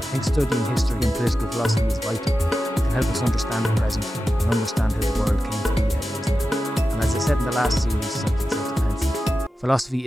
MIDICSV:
0, 0, Header, 1, 6, 480
1, 0, Start_track
1, 0, Key_signature, 4, "minor"
1, 0, Tempo, 500000
1, 1217, Time_signature, 4, 2, 24, 8
1, 9088, End_track
2, 0, Start_track
2, 0, Title_t, "Marimba"
2, 0, Program_c, 0, 12
2, 985, Note_on_c, 0, 71, 104
2, 1703, Note_on_c, 0, 73, 109
2, 1723, Note_off_c, 0, 71, 0
2, 1944, Note_on_c, 0, 71, 94
2, 1947, Note_off_c, 0, 73, 0
2, 2181, Note_on_c, 0, 73, 111
2, 2188, Note_off_c, 0, 71, 0
2, 2410, Note_off_c, 0, 73, 0
2, 2421, Note_on_c, 0, 73, 96
2, 2866, Note_off_c, 0, 73, 0
2, 4821, Note_on_c, 0, 71, 88
2, 5537, Note_on_c, 0, 73, 97
2, 5561, Note_off_c, 0, 71, 0
2, 6012, Note_off_c, 0, 73, 0
2, 6024, Note_on_c, 0, 73, 100
2, 6506, Note_on_c, 0, 76, 102
2, 6515, Note_off_c, 0, 73, 0
2, 6842, Note_off_c, 0, 76, 0
2, 8895, Note_on_c, 0, 76, 123
2, 9088, Note_off_c, 0, 76, 0
2, 9088, End_track
3, 0, Start_track
3, 0, Title_t, "Handpan"
3, 0, Program_c, 1, 114
3, 258, Note_on_c, 1, 68, 98
3, 371, Note_off_c, 1, 68, 0
3, 383, Note_on_c, 1, 68, 74
3, 486, Note_off_c, 1, 68, 0
3, 497, Note_on_c, 1, 61, 101
3, 565, Note_off_c, 1, 61, 0
3, 736, Note_on_c, 1, 64, 86
3, 850, Note_off_c, 1, 64, 0
3, 979, Note_on_c, 1, 64, 101
3, 1097, Note_off_c, 1, 64, 0
3, 1105, Note_on_c, 1, 68, 97
3, 1213, Note_off_c, 1, 68, 0
3, 1218, Note_on_c, 1, 61, 100
3, 1337, Note_off_c, 1, 61, 0
3, 2176, Note_on_c, 1, 68, 98
3, 2289, Note_off_c, 1, 68, 0
3, 2301, Note_on_c, 1, 68, 76
3, 2405, Note_off_c, 1, 68, 0
3, 2415, Note_on_c, 1, 61, 106
3, 2484, Note_off_c, 1, 61, 0
3, 2657, Note_on_c, 1, 64, 79
3, 2770, Note_off_c, 1, 64, 0
3, 2898, Note_on_c, 1, 64, 100
3, 3017, Note_off_c, 1, 64, 0
3, 3022, Note_on_c, 1, 68, 105
3, 3132, Note_off_c, 1, 68, 0
3, 3138, Note_on_c, 1, 61, 100
3, 3257, Note_off_c, 1, 61, 0
3, 4099, Note_on_c, 1, 68, 96
3, 4212, Note_off_c, 1, 68, 0
3, 4223, Note_on_c, 1, 68, 73
3, 4326, Note_off_c, 1, 68, 0
3, 4341, Note_on_c, 1, 68, 77
3, 4452, Note_off_c, 1, 68, 0
3, 4582, Note_on_c, 1, 61, 81
3, 4648, Note_off_c, 1, 61, 0
3, 4819, Note_on_c, 1, 68, 100
3, 4931, Note_off_c, 1, 68, 0
3, 4946, Note_on_c, 1, 59, 78
3, 5007, Note_off_c, 1, 59, 0
3, 5062, Note_on_c, 1, 61, 102
3, 5179, Note_off_c, 1, 61, 0
3, 6019, Note_on_c, 1, 68, 99
3, 6133, Note_off_c, 1, 68, 0
3, 6144, Note_on_c, 1, 68, 72
3, 6247, Note_off_c, 1, 68, 0
3, 6260, Note_on_c, 1, 61, 104
3, 6326, Note_off_c, 1, 61, 0
3, 6502, Note_on_c, 1, 64, 83
3, 6613, Note_off_c, 1, 64, 0
3, 6740, Note_on_c, 1, 64, 101
3, 6858, Note_off_c, 1, 64, 0
3, 6865, Note_on_c, 1, 68, 103
3, 6973, Note_off_c, 1, 68, 0
3, 6980, Note_on_c, 1, 61, 102
3, 7098, Note_off_c, 1, 61, 0
3, 7937, Note_on_c, 1, 68, 100
3, 8049, Note_off_c, 1, 68, 0
3, 8061, Note_on_c, 1, 68, 74
3, 8165, Note_off_c, 1, 68, 0
3, 8174, Note_on_c, 1, 61, 109
3, 8243, Note_off_c, 1, 61, 0
3, 8414, Note_on_c, 1, 64, 82
3, 8529, Note_off_c, 1, 64, 0
3, 8654, Note_on_c, 1, 64, 106
3, 8775, Note_off_c, 1, 64, 0
3, 8779, Note_on_c, 1, 68, 103
3, 8890, Note_off_c, 1, 68, 0
3, 8894, Note_on_c, 1, 61, 106
3, 9015, Note_off_c, 1, 61, 0
3, 9088, End_track
4, 0, Start_track
4, 0, Title_t, "String section"
4, 0, Program_c, 2, 48
4, 0, Note_on_c, 2, 49, 80
4, 0, Note_on_c, 2, 56, 76
4, 0, Note_on_c, 2, 64, 93
4, 0, Note_on_c, 2, 76, 76
4, 1180, Note_off_c, 2, 49, 0
4, 1180, Note_off_c, 2, 56, 0
4, 1180, Note_off_c, 2, 76, 0
4, 1181, Note_off_c, 2, 64, 0
4, 1219, Note_on_c, 2, 61, 94
4, 1220, Note_on_c, 2, 54, 85
4, 1220, Note_on_c, 2, 57, 80
4, 5020, Note_off_c, 2, 57, 0
4, 5020, Note_off_c, 2, 61, 0
4, 5021, Note_off_c, 2, 54, 0
4, 5058, Note_on_c, 2, 56, 78
4, 5058, Note_on_c, 2, 61, 79
4, 5059, Note_on_c, 2, 64, 95
4, 5060, Note_on_c, 2, 49, 84
4, 6959, Note_off_c, 2, 61, 0
4, 6976, Note_on_c, 2, 61, 77
4, 8859, Note_off_c, 2, 56, 0
4, 8860, Note_off_c, 2, 64, 0
4, 8861, Note_off_c, 2, 49, 0
4, 8898, Note_on_c, 2, 54, 88
4, 8898, Note_on_c, 2, 57, 79
4, 9088, Note_off_c, 2, 54, 0
4, 9088, Note_off_c, 2, 57, 0
4, 9088, Note_off_c, 2, 61, 0
4, 9088, End_track
5, 0, Start_track
5, 0, Title_t, "Sub bass"
5, 0, Program_c, 3, 38
5, 382, Note_on_c, 3, 32, 93
5, 456, Note_off_c, 3, 32, 0
5, 978, Note_on_c, 3, 37, 97
5, 1058, Note_off_c, 3, 37, 0
5, 1219, Note_on_c, 3, 33, 99
5, 1298, Note_off_c, 3, 33, 0
5, 1583, Note_on_c, 3, 45, 96
5, 1732, Note_off_c, 3, 45, 0
5, 1824, Note_on_c, 3, 33, 81
5, 1896, Note_off_c, 3, 33, 0
5, 2301, Note_on_c, 3, 40, 95
5, 2375, Note_off_c, 3, 40, 0
5, 2894, Note_on_c, 3, 33, 95
5, 2976, Note_off_c, 3, 33, 0
5, 3139, Note_on_c, 3, 33, 97
5, 3218, Note_off_c, 3, 33, 0
5, 3500, Note_on_c, 3, 45, 101
5, 3651, Note_off_c, 3, 45, 0
5, 3740, Note_on_c, 3, 33, 83
5, 3815, Note_off_c, 3, 33, 0
5, 4222, Note_on_c, 3, 40, 94
5, 4295, Note_off_c, 3, 40, 0
5, 4702, Note_on_c, 3, 33, 90
5, 4776, Note_off_c, 3, 33, 0
5, 4817, Note_on_c, 3, 33, 86
5, 4897, Note_off_c, 3, 33, 0
5, 4942, Note_on_c, 3, 30, 89
5, 5016, Note_off_c, 3, 30, 0
5, 5059, Note_on_c, 3, 37, 103
5, 5138, Note_off_c, 3, 37, 0
5, 5423, Note_on_c, 3, 32, 100
5, 5572, Note_off_c, 3, 32, 0
5, 5662, Note_on_c, 3, 37, 79
5, 5736, Note_off_c, 3, 37, 0
5, 6143, Note_on_c, 3, 32, 98
5, 6216, Note_off_c, 3, 32, 0
5, 6739, Note_on_c, 3, 37, 96
5, 6818, Note_off_c, 3, 37, 0
5, 6979, Note_on_c, 3, 37, 102
5, 7058, Note_off_c, 3, 37, 0
5, 7345, Note_on_c, 3, 32, 99
5, 7493, Note_off_c, 3, 32, 0
5, 7583, Note_on_c, 3, 37, 82
5, 7656, Note_off_c, 3, 37, 0
5, 8063, Note_on_c, 3, 32, 94
5, 8136, Note_off_c, 3, 32, 0
5, 8655, Note_on_c, 3, 37, 93
5, 8736, Note_off_c, 3, 37, 0
5, 8897, Note_on_c, 3, 33, 102
5, 8977, Note_off_c, 3, 33, 0
5, 9088, End_track
6, 0, Start_track
6, 0, Title_t, "Drums"
6, 21, Note_on_c, 9, 46, 95
6, 22, Note_on_c, 9, 82, 59
6, 117, Note_off_c, 9, 46, 0
6, 118, Note_off_c, 9, 82, 0
6, 146, Note_on_c, 9, 42, 42
6, 146, Note_on_c, 9, 45, 81
6, 146, Note_on_c, 9, 82, 55
6, 242, Note_off_c, 9, 42, 0
6, 242, Note_off_c, 9, 45, 0
6, 242, Note_off_c, 9, 82, 0
6, 257, Note_on_c, 9, 42, 63
6, 258, Note_on_c, 9, 82, 55
6, 259, Note_on_c, 9, 36, 118
6, 353, Note_off_c, 9, 42, 0
6, 354, Note_off_c, 9, 82, 0
6, 355, Note_off_c, 9, 36, 0
6, 386, Note_on_c, 9, 82, 104
6, 482, Note_off_c, 9, 82, 0
6, 498, Note_on_c, 9, 37, 101
6, 498, Note_on_c, 9, 46, 91
6, 498, Note_on_c, 9, 82, 57
6, 594, Note_off_c, 9, 37, 0
6, 594, Note_off_c, 9, 46, 0
6, 594, Note_off_c, 9, 82, 0
6, 625, Note_on_c, 9, 42, 31
6, 625, Note_on_c, 9, 82, 57
6, 721, Note_off_c, 9, 42, 0
6, 721, Note_off_c, 9, 82, 0
6, 739, Note_on_c, 9, 36, 127
6, 739, Note_on_c, 9, 42, 66
6, 740, Note_on_c, 9, 82, 100
6, 835, Note_off_c, 9, 36, 0
6, 835, Note_off_c, 9, 42, 0
6, 836, Note_off_c, 9, 82, 0
6, 864, Note_on_c, 9, 82, 56
6, 960, Note_off_c, 9, 82, 0
6, 978, Note_on_c, 9, 46, 97
6, 979, Note_on_c, 9, 82, 101
6, 1074, Note_off_c, 9, 46, 0
6, 1075, Note_off_c, 9, 82, 0
6, 1103, Note_on_c, 9, 46, 53
6, 1104, Note_on_c, 9, 82, 55
6, 1199, Note_off_c, 9, 46, 0
6, 1200, Note_off_c, 9, 82, 0
6, 1219, Note_on_c, 9, 36, 123
6, 1219, Note_on_c, 9, 42, 68
6, 1219, Note_on_c, 9, 82, 100
6, 1315, Note_off_c, 9, 36, 0
6, 1315, Note_off_c, 9, 42, 0
6, 1315, Note_off_c, 9, 82, 0
6, 1345, Note_on_c, 9, 82, 56
6, 1441, Note_off_c, 9, 82, 0
6, 1458, Note_on_c, 9, 46, 87
6, 1459, Note_on_c, 9, 82, 53
6, 1554, Note_off_c, 9, 46, 0
6, 1555, Note_off_c, 9, 82, 0
6, 1584, Note_on_c, 9, 37, 96
6, 1585, Note_on_c, 9, 82, 94
6, 1680, Note_off_c, 9, 37, 0
6, 1681, Note_off_c, 9, 82, 0
6, 1698, Note_on_c, 9, 36, 125
6, 1699, Note_on_c, 9, 42, 65
6, 1700, Note_on_c, 9, 82, 53
6, 1794, Note_off_c, 9, 36, 0
6, 1795, Note_off_c, 9, 42, 0
6, 1796, Note_off_c, 9, 82, 0
6, 1824, Note_on_c, 9, 42, 43
6, 1825, Note_on_c, 9, 82, 96
6, 1920, Note_off_c, 9, 42, 0
6, 1921, Note_off_c, 9, 82, 0
6, 1939, Note_on_c, 9, 46, 94
6, 1940, Note_on_c, 9, 82, 55
6, 2035, Note_off_c, 9, 46, 0
6, 2036, Note_off_c, 9, 82, 0
6, 2065, Note_on_c, 9, 42, 42
6, 2066, Note_on_c, 9, 82, 54
6, 2161, Note_off_c, 9, 42, 0
6, 2162, Note_off_c, 9, 82, 0
6, 2178, Note_on_c, 9, 36, 127
6, 2179, Note_on_c, 9, 42, 64
6, 2179, Note_on_c, 9, 82, 55
6, 2274, Note_off_c, 9, 36, 0
6, 2275, Note_off_c, 9, 42, 0
6, 2275, Note_off_c, 9, 82, 0
6, 2306, Note_on_c, 9, 82, 102
6, 2402, Note_off_c, 9, 82, 0
6, 2421, Note_on_c, 9, 37, 102
6, 2421, Note_on_c, 9, 46, 93
6, 2422, Note_on_c, 9, 82, 58
6, 2517, Note_off_c, 9, 37, 0
6, 2517, Note_off_c, 9, 46, 0
6, 2518, Note_off_c, 9, 82, 0
6, 2544, Note_on_c, 9, 42, 31
6, 2545, Note_on_c, 9, 82, 56
6, 2640, Note_off_c, 9, 42, 0
6, 2641, Note_off_c, 9, 82, 0
6, 2658, Note_on_c, 9, 36, 126
6, 2659, Note_on_c, 9, 42, 67
6, 2660, Note_on_c, 9, 82, 95
6, 2754, Note_off_c, 9, 36, 0
6, 2755, Note_off_c, 9, 42, 0
6, 2756, Note_off_c, 9, 82, 0
6, 2785, Note_on_c, 9, 82, 53
6, 2881, Note_off_c, 9, 82, 0
6, 2898, Note_on_c, 9, 45, 94
6, 2898, Note_on_c, 9, 46, 90
6, 2899, Note_on_c, 9, 82, 98
6, 2994, Note_off_c, 9, 45, 0
6, 2994, Note_off_c, 9, 46, 0
6, 2995, Note_off_c, 9, 82, 0
6, 3022, Note_on_c, 9, 42, 29
6, 3023, Note_on_c, 9, 82, 54
6, 3118, Note_off_c, 9, 42, 0
6, 3119, Note_off_c, 9, 82, 0
6, 3135, Note_on_c, 9, 42, 67
6, 3136, Note_on_c, 9, 82, 97
6, 3139, Note_on_c, 9, 36, 126
6, 3231, Note_off_c, 9, 42, 0
6, 3232, Note_off_c, 9, 82, 0
6, 3235, Note_off_c, 9, 36, 0
6, 3262, Note_on_c, 9, 42, 31
6, 3263, Note_on_c, 9, 82, 54
6, 3358, Note_off_c, 9, 42, 0
6, 3359, Note_off_c, 9, 82, 0
6, 3376, Note_on_c, 9, 46, 86
6, 3377, Note_on_c, 9, 82, 56
6, 3472, Note_off_c, 9, 46, 0
6, 3473, Note_off_c, 9, 82, 0
6, 3504, Note_on_c, 9, 37, 94
6, 3504, Note_on_c, 9, 42, 30
6, 3504, Note_on_c, 9, 45, 88
6, 3505, Note_on_c, 9, 82, 93
6, 3600, Note_off_c, 9, 37, 0
6, 3600, Note_off_c, 9, 42, 0
6, 3600, Note_off_c, 9, 45, 0
6, 3601, Note_off_c, 9, 82, 0
6, 3618, Note_on_c, 9, 42, 65
6, 3618, Note_on_c, 9, 82, 56
6, 3620, Note_on_c, 9, 36, 125
6, 3714, Note_off_c, 9, 42, 0
6, 3714, Note_off_c, 9, 82, 0
6, 3716, Note_off_c, 9, 36, 0
6, 3744, Note_on_c, 9, 42, 42
6, 3745, Note_on_c, 9, 82, 96
6, 3840, Note_off_c, 9, 42, 0
6, 3841, Note_off_c, 9, 82, 0
6, 3858, Note_on_c, 9, 46, 88
6, 3859, Note_on_c, 9, 82, 55
6, 3954, Note_off_c, 9, 46, 0
6, 3955, Note_off_c, 9, 82, 0
6, 3983, Note_on_c, 9, 42, 42
6, 3983, Note_on_c, 9, 45, 87
6, 3984, Note_on_c, 9, 82, 56
6, 4079, Note_off_c, 9, 42, 0
6, 4079, Note_off_c, 9, 45, 0
6, 4080, Note_off_c, 9, 82, 0
6, 4099, Note_on_c, 9, 42, 68
6, 4099, Note_on_c, 9, 82, 56
6, 4100, Note_on_c, 9, 36, 123
6, 4195, Note_off_c, 9, 42, 0
6, 4195, Note_off_c, 9, 82, 0
6, 4196, Note_off_c, 9, 36, 0
6, 4224, Note_on_c, 9, 42, 31
6, 4225, Note_on_c, 9, 82, 97
6, 4320, Note_off_c, 9, 42, 0
6, 4321, Note_off_c, 9, 82, 0
6, 4340, Note_on_c, 9, 37, 92
6, 4340, Note_on_c, 9, 46, 87
6, 4341, Note_on_c, 9, 82, 58
6, 4436, Note_off_c, 9, 37, 0
6, 4436, Note_off_c, 9, 46, 0
6, 4437, Note_off_c, 9, 82, 0
6, 4465, Note_on_c, 9, 42, 30
6, 4466, Note_on_c, 9, 82, 55
6, 4561, Note_off_c, 9, 42, 0
6, 4562, Note_off_c, 9, 82, 0
6, 4578, Note_on_c, 9, 42, 68
6, 4579, Note_on_c, 9, 82, 98
6, 4580, Note_on_c, 9, 36, 127
6, 4674, Note_off_c, 9, 42, 0
6, 4675, Note_off_c, 9, 82, 0
6, 4676, Note_off_c, 9, 36, 0
6, 4704, Note_on_c, 9, 42, 31
6, 4705, Note_on_c, 9, 82, 53
6, 4800, Note_off_c, 9, 42, 0
6, 4801, Note_off_c, 9, 82, 0
6, 4818, Note_on_c, 9, 46, 88
6, 4818, Note_on_c, 9, 82, 98
6, 4914, Note_off_c, 9, 46, 0
6, 4914, Note_off_c, 9, 82, 0
6, 4945, Note_on_c, 9, 46, 48
6, 4946, Note_on_c, 9, 82, 54
6, 5041, Note_off_c, 9, 46, 0
6, 5042, Note_off_c, 9, 82, 0
6, 5059, Note_on_c, 9, 42, 72
6, 5059, Note_on_c, 9, 82, 98
6, 5060, Note_on_c, 9, 36, 118
6, 5155, Note_off_c, 9, 42, 0
6, 5155, Note_off_c, 9, 82, 0
6, 5156, Note_off_c, 9, 36, 0
6, 5185, Note_on_c, 9, 82, 54
6, 5281, Note_off_c, 9, 82, 0
6, 5298, Note_on_c, 9, 46, 87
6, 5298, Note_on_c, 9, 82, 52
6, 5394, Note_off_c, 9, 46, 0
6, 5394, Note_off_c, 9, 82, 0
6, 5426, Note_on_c, 9, 37, 86
6, 5426, Note_on_c, 9, 42, 32
6, 5426, Note_on_c, 9, 82, 96
6, 5522, Note_off_c, 9, 37, 0
6, 5522, Note_off_c, 9, 42, 0
6, 5522, Note_off_c, 9, 82, 0
6, 5540, Note_on_c, 9, 36, 117
6, 5540, Note_on_c, 9, 42, 68
6, 5541, Note_on_c, 9, 82, 52
6, 5636, Note_off_c, 9, 36, 0
6, 5636, Note_off_c, 9, 42, 0
6, 5637, Note_off_c, 9, 82, 0
6, 5666, Note_on_c, 9, 42, 45
6, 5667, Note_on_c, 9, 82, 92
6, 5762, Note_off_c, 9, 42, 0
6, 5763, Note_off_c, 9, 82, 0
6, 5780, Note_on_c, 9, 46, 90
6, 5781, Note_on_c, 9, 82, 55
6, 5876, Note_off_c, 9, 46, 0
6, 5877, Note_off_c, 9, 82, 0
6, 5904, Note_on_c, 9, 42, 44
6, 5905, Note_on_c, 9, 82, 53
6, 6000, Note_off_c, 9, 42, 0
6, 6001, Note_off_c, 9, 82, 0
6, 6018, Note_on_c, 9, 42, 70
6, 6019, Note_on_c, 9, 36, 122
6, 6019, Note_on_c, 9, 82, 51
6, 6114, Note_off_c, 9, 42, 0
6, 6115, Note_off_c, 9, 36, 0
6, 6115, Note_off_c, 9, 82, 0
6, 6144, Note_on_c, 9, 82, 96
6, 6240, Note_off_c, 9, 82, 0
6, 6259, Note_on_c, 9, 37, 89
6, 6259, Note_on_c, 9, 46, 90
6, 6260, Note_on_c, 9, 82, 54
6, 6355, Note_off_c, 9, 37, 0
6, 6355, Note_off_c, 9, 46, 0
6, 6356, Note_off_c, 9, 82, 0
6, 6384, Note_on_c, 9, 42, 33
6, 6385, Note_on_c, 9, 82, 55
6, 6480, Note_off_c, 9, 42, 0
6, 6481, Note_off_c, 9, 82, 0
6, 6496, Note_on_c, 9, 42, 70
6, 6497, Note_on_c, 9, 82, 98
6, 6499, Note_on_c, 9, 36, 126
6, 6592, Note_off_c, 9, 42, 0
6, 6593, Note_off_c, 9, 82, 0
6, 6595, Note_off_c, 9, 36, 0
6, 6626, Note_on_c, 9, 82, 51
6, 6722, Note_off_c, 9, 82, 0
6, 6739, Note_on_c, 9, 45, 102
6, 6739, Note_on_c, 9, 46, 90
6, 6739, Note_on_c, 9, 82, 98
6, 6835, Note_off_c, 9, 45, 0
6, 6835, Note_off_c, 9, 46, 0
6, 6835, Note_off_c, 9, 82, 0
6, 6864, Note_on_c, 9, 42, 30
6, 6864, Note_on_c, 9, 82, 52
6, 6960, Note_off_c, 9, 42, 0
6, 6960, Note_off_c, 9, 82, 0
6, 6978, Note_on_c, 9, 42, 73
6, 6979, Note_on_c, 9, 36, 115
6, 6979, Note_on_c, 9, 82, 91
6, 7074, Note_off_c, 9, 42, 0
6, 7075, Note_off_c, 9, 36, 0
6, 7075, Note_off_c, 9, 82, 0
6, 7106, Note_on_c, 9, 82, 52
6, 7202, Note_off_c, 9, 82, 0
6, 7219, Note_on_c, 9, 46, 86
6, 7220, Note_on_c, 9, 82, 53
6, 7315, Note_off_c, 9, 46, 0
6, 7316, Note_off_c, 9, 82, 0
6, 7342, Note_on_c, 9, 37, 88
6, 7342, Note_on_c, 9, 42, 33
6, 7342, Note_on_c, 9, 45, 90
6, 7343, Note_on_c, 9, 82, 93
6, 7438, Note_off_c, 9, 37, 0
6, 7438, Note_off_c, 9, 42, 0
6, 7438, Note_off_c, 9, 45, 0
6, 7439, Note_off_c, 9, 82, 0
6, 7459, Note_on_c, 9, 36, 111
6, 7459, Note_on_c, 9, 42, 73
6, 7459, Note_on_c, 9, 82, 51
6, 7555, Note_off_c, 9, 36, 0
6, 7555, Note_off_c, 9, 42, 0
6, 7555, Note_off_c, 9, 82, 0
6, 7585, Note_on_c, 9, 42, 48
6, 7586, Note_on_c, 9, 82, 88
6, 7681, Note_off_c, 9, 42, 0
6, 7682, Note_off_c, 9, 82, 0
6, 7701, Note_on_c, 9, 46, 92
6, 7702, Note_on_c, 9, 82, 54
6, 7797, Note_off_c, 9, 46, 0
6, 7798, Note_off_c, 9, 82, 0
6, 7825, Note_on_c, 9, 42, 47
6, 7825, Note_on_c, 9, 45, 90
6, 7826, Note_on_c, 9, 82, 50
6, 7921, Note_off_c, 9, 42, 0
6, 7921, Note_off_c, 9, 45, 0
6, 7922, Note_off_c, 9, 82, 0
6, 7939, Note_on_c, 9, 36, 114
6, 7939, Note_on_c, 9, 42, 69
6, 7940, Note_on_c, 9, 82, 52
6, 8035, Note_off_c, 9, 36, 0
6, 8035, Note_off_c, 9, 42, 0
6, 8036, Note_off_c, 9, 82, 0
6, 8066, Note_on_c, 9, 82, 93
6, 8162, Note_off_c, 9, 82, 0
6, 8180, Note_on_c, 9, 37, 95
6, 8180, Note_on_c, 9, 46, 89
6, 8181, Note_on_c, 9, 82, 53
6, 8276, Note_off_c, 9, 37, 0
6, 8276, Note_off_c, 9, 46, 0
6, 8277, Note_off_c, 9, 82, 0
6, 8306, Note_on_c, 9, 42, 33
6, 8307, Note_on_c, 9, 82, 52
6, 8402, Note_off_c, 9, 42, 0
6, 8403, Note_off_c, 9, 82, 0
6, 8418, Note_on_c, 9, 36, 123
6, 8419, Note_on_c, 9, 42, 71
6, 8419, Note_on_c, 9, 82, 90
6, 8514, Note_off_c, 9, 36, 0
6, 8515, Note_off_c, 9, 42, 0
6, 8515, Note_off_c, 9, 82, 0
6, 8544, Note_on_c, 9, 82, 51
6, 8640, Note_off_c, 9, 82, 0
6, 8658, Note_on_c, 9, 46, 95
6, 8659, Note_on_c, 9, 82, 94
6, 8754, Note_off_c, 9, 46, 0
6, 8755, Note_off_c, 9, 82, 0
6, 8784, Note_on_c, 9, 46, 51
6, 8785, Note_on_c, 9, 82, 52
6, 8880, Note_off_c, 9, 46, 0
6, 8881, Note_off_c, 9, 82, 0
6, 8897, Note_on_c, 9, 42, 74
6, 8897, Note_on_c, 9, 82, 92
6, 8898, Note_on_c, 9, 36, 112
6, 8993, Note_off_c, 9, 42, 0
6, 8993, Note_off_c, 9, 82, 0
6, 8994, Note_off_c, 9, 36, 0
6, 9022, Note_on_c, 9, 82, 52
6, 9088, Note_off_c, 9, 82, 0
6, 9088, End_track
0, 0, End_of_file